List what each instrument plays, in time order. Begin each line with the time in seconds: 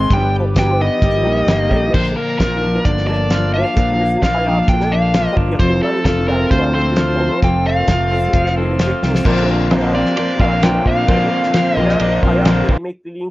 Already playing: clean electric guitar G#2 G#3 C4 D#4, steel-string acoustic guitar G#3 C4 D#4 G#4, harmonium G#4, lead electric guitar C6
0.09 fingered electric bass G1, steel-string acoustic guitar G2 D3 G3 B3 D4 G4, clean electric guitar G2, harmonium B3 G4 D5, kick, closed hi-hat
0.13 lead electric guitar G5
0.54 steel-string acoustic guitar G3 B3 D4 G4, clean electric guitar G3, kick, snare, closed hi-hat
0.59 lead electric guitar G5
0.80 clean electric guitar B3, lead electric guitar D#5
1.01 fingered electric bass G1, steel-string acoustic guitar G3 A#3 D#4 G4, clean electric guitar G3, harmonium A#3 G4 D#5, kick, closed hi-hat
1.24 fingered electric bass A#1, steel-string acoustic guitar G3 A#3 D#4 G4, clean electric guitar D#4
1.46 fingered electric bass G1, steel-string acoustic guitar G3 A#3 D#4 G4, clean electric guitar A#3, snare, closed hi-hat
1.69 fingered electric bass A#1, clean electric guitar G3, steel-string acoustic guitar G3 A#3 D#4 G4, kick
1.93 fingered electric bass A#1, steel-string acoustic guitar A#2 D3 F3 A#3 D4 A#4, clean electric guitar A#2, lead electric guitar C5, kick, crash
2.17 clean electric guitar A#3, lead electric guitar A#4
2.38 fingered electric bass A#1, steel-string acoustic guitar F3 A#3 D4 A#4, clean electric guitar F4, lead electric guitar A#4, kick, snare, closed hi-hat
2.61 steel-string acoustic guitar F3 A#3 D4 A#4, clean electric guitar D4
2.85 fingered electric bass G1, clean electric guitar D3, lead electric guitar D5, kick, closed hi-hat
2.98 snare
3.07 steel-string acoustic guitar F3 A#3 D4 A#4, clean electric guitar D4, lead electric guitar D5
3.30 steel-string acoustic guitar F3 A#3 D4 A#4, clean electric guitar F4, snare, closed hi-hat
3.54 clean electric guitar D4, lead electric guitar F5
3.76 fingered electric bass A#1, steel-string acoustic guitar A#2 D3 F3 A#3 D4 A#4, clean electric guitar A#2, kick, closed hi-hat
4.01 clean electric guitar A#3
4.22 fingered electric bass A#1, steel-string acoustic guitar F3 A#3 D4 A#4, clean electric guitar F4, lead electric guitar F5, kick, snare, closed hi-hat
4.46 steel-string acoustic guitar F3 A#3 D4 A#4, clean electric guitar D4
4.68 fingered electric bass A#1, clean electric guitar D3, lead electric guitar G5, kick, closed hi-hat
4.80 snare
4.90 steel-string acoustic guitar F3 A#3 D4 A#4, clean electric guitar D4, lead electric guitar F5
5.14 steel-string acoustic guitar F3 A#3 D4 A#4, clean electric guitar F4, snare, closed hi-hat
5.37 fingered electric bass G1, clean electric guitar D4, kick
5.59 fingered electric bass F1, clean electric guitar F2, steel-string acoustic guitar F3 C4 F4 A4, harmonium A3 F4 C5, lead electric guitar C5, kick, closed hi-hat
5.82 clean electric guitar A3, lead electric guitar A4
6.05 fingered electric bass F1, steel-string acoustic guitar F3 C4 F4 A4, clean electric guitar F4, lead electric guitar A4, kick, snare, closed hi-hat
6.27 clean electric guitar C4, steel-string acoustic guitar C4 F4 A4, lead electric guitar A#4
6.50 fingered electric bass D2, clean electric guitar F3, lead electric guitar C5, kick, closed hi-hat
6.73 clean electric guitar C4, steel-string acoustic guitar C4 F4 A4, lead electric guitar C5
6.95 steel-string acoustic guitar F3 C4 F4 A4, clean electric guitar F4, snare, closed hi-hat
7.20 clean electric guitar C4
7.42 fingered electric bass F1, clean electric guitar F2, steel-string acoustic guitar F3 C4 F4 A4, lead electric guitar G5, kick, closed hi-hat
7.66 clean electric guitar A3, lead electric guitar F5
7.87 fingered electric bass F1, steel-string acoustic guitar F3 C4 F4 A4, clean electric guitar F4, kick, snare, closed hi-hat
8.11 clean electric guitar C4, steel-string acoustic guitar C4 F4 A4
8.33 fingered electric bass F1, clean electric guitar F3, kick, closed hi-hat
8.46 snare
8.56 clean electric guitar C4, steel-string acoustic guitar C4 F4 A4
8.78 steel-string acoustic guitar F3 C4 F4 A4, clean electric guitar F4, snare, closed hi-hat
9.03 fingered electric bass C2, clean electric guitar C4, snare
9.15 snare
9.24 fingered electric bass A#1, steel-string acoustic guitar A#2 D3 F3 C4 D4 A#4, clean electric guitar A#2 D3 A#3 C4, harmonium A#3 D4 C5, grand piano D4 F4 A#4 C5, kick, crash
9.28 clean electric guitar F4
9.48 clean electric guitar A#3 C4 F4
9.70 steel-string acoustic guitar A#2 D3 F3 C4 D4 A#4, grand piano D4 F4 A#4 C5, snare, ride bell
9.94 steel-string acoustic guitar F3 C4 D4 A#4, clean electric guitar A#3 C4 F4, lead electric guitar D5
10.06 snare
10.16 steel-string acoustic guitar F3 C4 D4 A#4, grand piano D4 F4 A#4 C5, lead electric guitar D5, ride bell
10.38 fingered electric bass A#1, steel-string acoustic guitar F3 C4 D4 A#4, clean electric guitar A#3 C4 F4, lead electric guitar F5, kick
10.61 steel-string acoustic guitar A#2 D3 F3 C4 D4 A#4, clean electric guitar A#2 D3 A#3 C4, grand piano D4 F4 A#4 C5, lead electric guitar G5, snare, ride bell
10.65 clean electric guitar F4
10.85 fingered electric bass A#2, clean electric guitar A#3 C4 F4, lead electric guitar F5, kick
11.07 steel-string acoustic guitar A#2 D3 F3 C4 D4 A#4, fingered electric bass A#2, clean electric guitar A#2 D3 A#3 C4, grand piano D4 F4 A#4 C5, kick, ride bell
11.11 clean electric guitar F4
11.32 clean electric guitar A#3 C4 F4
11.43 snare
11.53 steel-string acoustic guitar A#2 D3 F3 C4 D4 A#4, grand piano D4 F4 A#4 C5, snare, ride bell
11.76 fingered electric bass A#1, steel-string acoustic guitar F3 C4 D4 A#4, clean electric guitar A#3 C4 F4, lead electric guitar D#5, grand piano C6
11.89 snare
11.99 fingered electric bass A#1, steel-string acoustic guitar F3 C4 D4 A#4, grand piano D4 F4 A#4 D5 A#5, ride bell
12.22 fingered electric bass A#1, steel-string acoustic guitar F3 C4 D4 A#4, clean electric guitar C4 F4, grand piano F5, kick
12.27 clean electric guitar A#3
12.45 steel-string acoustic guitar A#2 D3 F3 C4 D4 A#4, clean electric guitar A#2 D3 A#3 C4, grand piano D4 F4 A#4 D5 G5, snare, ride bell
12.49 clean electric guitar F4
12.68 fingered electric bass A#1, clean electric guitar A#3 C4 F4, grand piano F5, kick